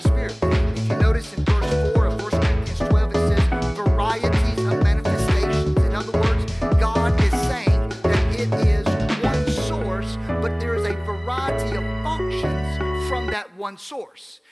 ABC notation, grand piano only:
X:1
M:4/4
L:1/16
Q:"Swing 16ths" 1/4=126
K:A
V:1 name="Grand piano"
[A,,A,EGc] z2 [A,,A,EGc]2 z2 [D,A,DFc]2 z4 [D,A,DFB]2 z | [A,,A,EGc] z2 [A,,A,EGc]2 z2 [E,B,EGd]2 z [E,B,EGd]2 z [E,B,EGf] z2 | [A,,A,EGc] z2 [A,,A,EGc]2 z2 [D,A,DFc]2 z [D,A,DFc]2 z [D,A,DFe] z2 | [A,,A,EGc] z2 [A,,A,EGc]2 z2 [E,B,EGd]2 z [E,B,EGd]2 z [E,B,EGf] z2 |
[A,,A,EGc] z2 [A,,A,EGc]2 z2 [D,A,DFc]2 z [D,A,DFc]2 z [D,A,DFe] z2 | [A,,A,EGc]6 [E,B,EGd]8- [E,B,EGd]2 | [A,,A,EGc]8 [D,A,DFc]8 |]